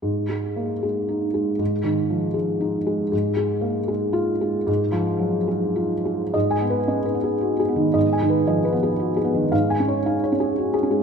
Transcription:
<<
  \new Staff \with { instrumentName = "Felt piano" } { \time 3/4 \key gis \dorian \tempo 4 = 114 << { r2 dis'4 | r2. | r2 eis'4 | r2. |
\tuplet 3/2 { r8 gis''4 } r2 | r2. | \tuplet 3/2 { r8 gis''4 } r2 | } \\ { r2. | r2. | r2. | r2. |
\tuplet 3/2 { dis''4 b'8 dis''8 b'8 gis'8 fis'8 gis'8 dis8 } | \tuplet 3/2 { dis''8 gis''8 b'8 dis''8 b'8 gis'8 fis'8 gis'8 dis8 } | \tuplet 3/2 { eis''4 cis''8 eis''8 cis''8 gis'8 fis'8 gis'8 gis8 } | } >> }
  \new Staff \with { instrumentName = "Felt piano" } { \clef bass \time 3/4 \key gis \dorian gis,8 gis8 ais8 gis4 gis8 | gis,8 dis8 eis8 gis8 dis'8 gis8 | gis,8 gis8 ais8 gis4 gis8 | gis,8 eis8 fis8 gis8 eis'8 gis8 |
gis,8 b8 cis'8 b4 b8 | gis,8 dis8 eis8 b4 b8 | gis,8 cis'8 dis'8 cis'4 cis'8 | }
>>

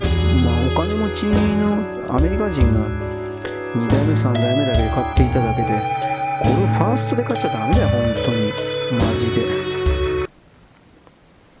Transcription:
<<
  \new Staff \with { instrumentName = "Lead electric guitar" } { \time 12/8 \key e \mixolydian \tempo 4. = 47 gis'2 r2. e''8 g''8~ | g''2~ g''8 g''8 d''8 b'8 b'8 fis'4. | }
  \new Staff \with { instrumentName = "Tine electric piano" } { \time 12/8 \key e \mixolydian <fis' gis' d''>8 <fis' gis' d''>8 <fis' gis' b'>8 <fis' gis' d''>8 <fis' gis' d''>8 <fis' gis' d''>8 <fis' gis' d''>8 <fis' gis' d''>8 <fis' gis' b'>8 <fis' gis' d''>8 <fis' gis' d''>8 <e' gis' d''>8 | <dis' a' cis''>8 <dis' a' b'>8 <dis' a' cis''>8 <dis' a' cis''>8 <dis' a' cis''>8 <dis' a' cis''>8 <dis' a' cis'''>8 <dis' a' cis''>8 <dis' a' dis''>8 <dis' a' cis''>8 <dis' a' cis''>8 <dis' a' cis''>8 | }
  \new Staff \with { instrumentName = "Tonewheel organ" } { \time 12/8 \key e \mixolydian <fis d' e' gis'>1. | <e ais cis' cis''>8 <cis dis' a' b'>1~ <cis dis' a' b'>4. | }
  \new Staff \with { instrumentName = "Clean electric guitar" } { \clef bass \time 12/8 \key e \mixolydian <e gis d' fis'>8 r4 <e gis d' fis'>8 r2 r8 <e gis d' fis'>8 r4 | <b, dis a cis'>8 r4 <b, dis a cis'>8 r2 r8 <b, dis a cis'>8 r4 | }
  \new Staff \with { instrumentName = "Fingered electric bass" } { \clef bass \time 12/8 \key e \mixolydian e,4. fis,4. gis,4. a,4. | b,4. a,4. gis,4. fis,4. | }
  \new DrumStaff \with { instrumentName = "Drums" } \drummode { \time 12/8 <hh bd>4 hh8 <hh sn>4 <hh bd>8 <hh bd>4 hh8 <hh sn>4 <hh bd>8 | <hh bd>4 hh8 <hh sn>4 hh8 <hh bd>4 hh8 <hh sn>4 <hh bd>8 | }
>>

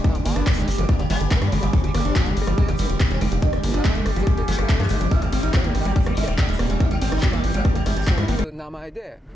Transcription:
<<
  \new Staff \with { instrumentName = "Synth drone" } { \time 4/4 \key g \phrygian \tempo 4 = 142 <g g'>1~ | <g g'>1~ | <g g'>1~ | <g g'>1~ |
<g g'>1 | }
  \new Staff \with { instrumentName = "Acid bass" } { \clef bass \time 4/4 \key g \phrygian g16 r16 bes16 d'16 g16 aes16 r16 f16 g16 g'16 g16 r16 g16 g16 aes16 g16 | g16 r16 bes16 d'16 g16 aes16 r16 f16 g16 g'16 g16 r16 g16 g16 aes16 g16 | g16 r16 bes16 d'16 g16 aes16 r16 f16 g16 g'16 f16 r16 d'16 f16 aes16 f16 | aes16 r16 c'16 ees'16 aes16 bes16 r16 g16 aes16 bes16 aes16 r16 aes16 aes16 bes16 aes16 |
aes16 r16 c'16 ees'16 aes16 bes16 r16 g16 aes16 bes16 aes16 r16 aes16 aes16 bes16 aes16 | }
  \new Staff \with { instrumentName = "Sitar" } { \clef bass \time 4/4 \key g \phrygian bes16 d16 d16 bes16 d16 d16 r16 d16 d16 d16 g16 d16 d16 bes16 d16 d16 | c'16 d16 d16 c'16 d16 d16 r16 d16 d16 d16 bes16 d16 d16 c'16 d16 d16 | d'16 g16 g16 d'16 g16 g16 r16 g16 g16 g16 g16 g16 g16 g16 g16 g16 | ees'16 aes16 aes16 ees'16 aes16 aes16 r16 aes16 aes16 aes16 ees'16 aes16 aes16 ees'16 aes16 aes16 |
ees'16 aes16 aes16 ees'16 aes16 aes16 r16 aes16 r16 aes16 ees'16 aes16 aes16 ees'16 aes16 aes16 | }
  \new Staff \with { instrumentName = "Analog synth bass" } { \clef bass \time 4/4 \key g \phrygian r16 g,,16 g,,16 g,,16 r16 g,,16 g,,16 g,,16 r16 g,,16 g,,16 g,,16 r16 g,16 g,,16 g,,16 | r16 g,,16 g,,16 g,,16 r16 g,,16 g,,16 g,,16 r16 g,,16 g,,16 f,,16 r16 f,,16 f,,16 f,,16 | r16 g,,16 g,,16 g,,16 r16 g,,16 g,,16 g,,16 r16 g,,16 g,,16 g,,16 r16 g,16 g,,16 g,,16 | r16 aes,,16 aes,,16 aes,,16 r16 aes,,16 aes,,16 aes,,16 r16 aes,,16 aes,,16 ees,,16 r16 ees,,16 ees,,16 ees,,16 |
r16 aes,,16 aes,,16 aes,,16 r16 aes,,16 aes,,16 aes,,16 r16 aes,,16 aes,,16 aes,,16 r16 aes,16 aes,,16 aes,,16 | }
  \new DrumStaff \with { instrumentName = "Drums" } \drummode { \time 4/4 <hh bd ss>16 hh16 hho16 <hh ss>16 <hc hh bd>16 <hh ss>16 hho16 hh16 <hh bd ss>16 hh16 <hho ss>16 hh16 <hc hh bd>16 <hh ss>16 hho16 <hh ss>16 | <hh bd>16 hh16 <hho ss>16 hh16 <hc hh bd ss>16 hh16 hho16 <hh ss>16 <hh bd>16 <hh ss>16 hho16 hh16 <hc hh bd ss>16 hh16 <hho ss>16 hh16 | <hh bd>16 <hh ss>16 hho16 <hh ss>16 <hc hh bd>16 hh16 <hho ss>16 hh16 <hh bd ss>16 hh16 hho16 <hh ss>16 <hc hh bd>16 <hh ss>16 hho16 hh16 | <hh bd>16 <hh ss>16 hho16 hh16 <hc hh bd ss>16 hh16 <hho ss>16 hh16 <hh bd>16 <hh ss>16 hho16 <hh ss>16 <hc hh bd>16 hh16 <hho ss>16 hh16 |
<hh bd ss>16 hh16 hho16 <hh ss>16 <hc hh bd>16 <hh ss>16 hho16 hh16 <hh bd ss>16 hh16 <hho ss>16 hh16 <hc hh bd>16 <hh ss>16 hho16 <hh ss>16 | }
>>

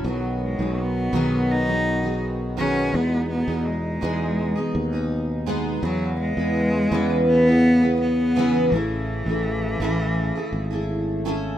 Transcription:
<<
  \new Staff \with { instrumentName = "Steel-string acoustic guitar" } { \time 4/4 \key e \major \tempo 4 = 83 <fis b dis' gis'>8. <fis b dis' gis'>8. <b, dis fis b dis' gis'>8. <fis b dis' gis'>8 <fis b dis' gis'>8. <b, dis fis b dis' gis'>8 | <gis b dis' gis'>8. <b dis' gis'>8. <e gis b dis' gis'>8. <b dis' gis'>8 <b dis' gis'>8. <gis b dis' gis'>8 | <b e' gis' b'>8. <b e' gis' b'>8. <cis e b e' gis' b'>8. <b e' gis' b'>8 <b e' gis' b'>8. <cis e b e' gis' b'>8 | <cis' e' gis' a'>8. <e' gis' a'>8. <a cis' e' gis' a'>8. <e' gis' a'>8 <e' gis' a'>8. <a cis' e' gis' a'>8 | }
  \new Staff \with { instrumentName = "Cello" } { \time 4/4 \key e \major fis8 gis8 b4 dis'4 r8 cis'8 | b8 b8 gis2 r4 | fis8 gis4. b4 b4 | e2.~ e8 r8 | }
  \new Staff \with { instrumentName = "Harmonium" } { \time 4/4 \key e \major << { <fis b fis'>1 | dis'1 | b1 | a1 | } \\ { dis1 | b,1 | cis1~ | cis1 | } >> }
  \new Staff \with { instrumentName = "Fretless electric bass" } { \clef bass \time 4/4 \key e \major b,,8. b,,8. b,,2~ b,,8 | e,8. e,8. e,8. r16 dis,4. | e,8. e,8. e,2~ e,8 | a,,8. a,,8. a,,8. r16 gis,,4. | }
>>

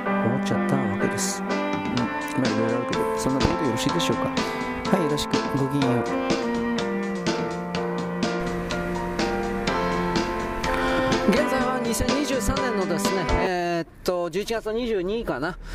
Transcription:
<<
  \new Staff \with { instrumentName = "Clean electric guitar" } { \time 4/4 \key g \mixolydian \tempo 4 = 125 r1 | r1 | r1 | r1 |
r1 | <f c' e' a'>8 <c' e' a'>8 <f c' e' a'>8 <c' e' a'>4. <f c' e' a'>8 <g b d' b'>8 | <g, d g b d' b'>8 <g b d' b'>8 <g b d' b'>8 <g b d' b'>4. <g b d' b'>8 <d' e' a'>8 | }
  \new Staff \with { instrumentName = "Grand piano" } { \time 4/4 \key g \mixolydian << { r1 | r1 | r1 | r1 |
r2 r8 bes''8 g''8 f''8 | r1 | r1 | } \\ { <g b d' g'>4 <g b d' f'>4 <g b d' g'>4 <g b d' g'>4 | <a c' e' a'>4 <a c' e' c''>4 <a c' e' a'>4 <a c' e' a'>4 | <a c' e' a'>4 <c a e' g'>4 <a c' e' a'>4 <a c' e' a'>4 | <bes des' d' f' bes'>4 <bes d' f' bes'>4 <bes d' f' bes'>4 <bes d' f' a' bes'>4 |
<bes d' f' bes'>4 <bes d' f' bes'>4 <bes d' f' bes'>4 <bes d' f' bes'>4 | <c' e' f' g' a'>4 <c' e' f' a'>4 <f c' e' a'>4 <c' e' f' a'>8 <b d' g' b'>8~ | <b d' g' b'>4 <b d' g' d''>4 <b d' g' b'>4 <b d' g' b'>8 <d' e' f' a'>8 | } >> }
  \new Staff \with { instrumentName = "Grand piano" } { \clef bass \time 4/4 \key g \mixolydian <b,, b,>1 | <a,, e,>1 | <a,, e,>1 | <bes,, f,>1 |
<bes,, f,>1 | <f, c>2.~ <f, c>8 <g, d>8~ | <g, d>2.~ <g, d>8 <d, a,>8 | }
  \new Staff \with { instrumentName = "Cello" } { \time 4/4 \key g \mixolydian g2. d'4 | d'4 c'4 a4 c'4 | c'4 b4 a4. r8 | r8 c'8. bes8. g8. f16 e8 f8~ |
f2. g4 | f4 a4 c'4. b8 | a4 r8 g8 g4 b4 | }
  \new DrumStaff \with { instrumentName = "Drums" } \drummode { \time 4/4 r4 r4 r4 sn8 toml16 tomfh16 | <hh bd>8 hh8 <hh bd sn>8 hh8 <hh bd>8 hh16 hh16 <hh bd sn>8 hh8 | <hh bd>8 <hh tomfh>8 <hh bd sn>8 <hh tomfh>8 <hh bd>8 hh8 <hh bd sn>16 tomfh16 hh8 | <hh bd>8 <hh tomfh>8 <hh bd sn>16 hh16 <hh tomfh>8 <hh bd>8 hh16 hh16 <hh bd sn>16 tomfh16 hh8 |
<hh bd>8 <hh tomfh>8 <hh bd sn>8 <hh tomfh>8 <hh bd>8 hh8 <hh bd sn>8 hh8 | <cymc bd>8 <hh tomfh>8 <hh bd sn>8 <hh tomfh>8 <hh bd>8 hh8 <hh bd sn>8 <hh bd>8 | hh8 <hh tomfh>8 <hh bd sn>8 <hh tomfh>8 <hh bd>8 hh8 <hh bd sn>8 <hh bd>8 | }
>>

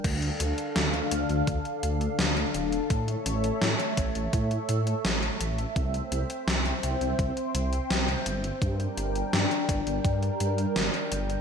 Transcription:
<<
  \new Staff \with { instrumentName = "Analog synth pad" } { \time 4/4 \key d \minor \tempo 4 = 84 << { f''1 | e''1 | g''1~ | g''1 | } \\ { <d d' a'>1 | <a cis''>1 | <c' c''>1 | <g d' bes'>1 | } >> }
  \new Staff \with { instrumentName = "Detuned saw bass" } { \clef bass \time 4/4 \key d \minor d,16 r16 d,16 r16 d,16 r16 d,16 d,16 d,16 r16 d,16 r16 d,16 r16 d,,16 r16 | a,16 r16 a,,16 r16 a,16 r16 a,,16 a,,16 a,16 r16 a,16 r16 a,,16 r16 a,,16 r16 | c,16 r16 c,16 r16 c,16 r16 c,16 c,16 c,16 r16 c,16 r16 c,16 r16 g,,16 r16 | g,16 r16 g,,16 r16 g,16 r16 g,,16 g,,16 g,16 r16 g,16 r16 g,,16 r16 g,,16 r16 | }
  \new DrumStaff \with { instrumentName = "Drums" } \drummode { \time 4/4 <cymc hh bd>16 hh16 hh16 hh16 <hh sn>16 hh16 hh16 hh16 <hh bd>16 hh16 hh16 hh16 <hh sn>16 hh16 hh16 hh16 | <hh bd>16 hh16 hh16 hh16 <hh sn>16 hh16 <hh bd>16 hh16 <hh bd>16 hh16 hh16 hh16 <hh sn>16 hh16 hh16 hh16 | <hh bd>16 hh16 hh16 hh16 <hh sn>16 hh16 hh16 hh16 <hh bd>16 hh16 hh16 hh16 <hh sn>16 hh16 hh16 hh16 | <hh bd>16 hh16 hh16 hh16 <hh sn>16 hh16 <hh bd>16 hh16 <hh bd>16 hh16 hh16 hh16 <hh sn>16 hh16 hh16 hh16 | }
>>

